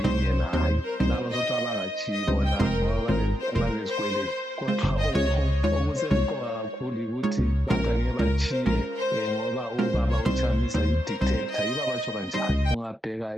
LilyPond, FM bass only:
\new Staff \with { instrumentName = "FM bass" } { \clef bass \time 4/4 \key c \phrygian \tempo 4 = 94 c,8. ees,8 r16 c,16 r4. r16 des,8 | f,,8. aes,,8 r16 f,,16 r4. r16 g,,8 | des,8. ees,8 r16 c,16 r4. r16 des,8 | bes,,8. des,8 r16 bes,,16 r4. r16 c,8 |
c,8. ees,8 r16 c,16 r4. r16 des,8 | }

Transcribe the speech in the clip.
yini yena? Hhayi laba sothi abangachiyi bona ngoba balezikwelede kodwa okusemqoka kakhulu ukuthi bathi angeke bachiye um ngoba ubaba uchamisa yi-detector yiba batsho kanjalo. Ungabheka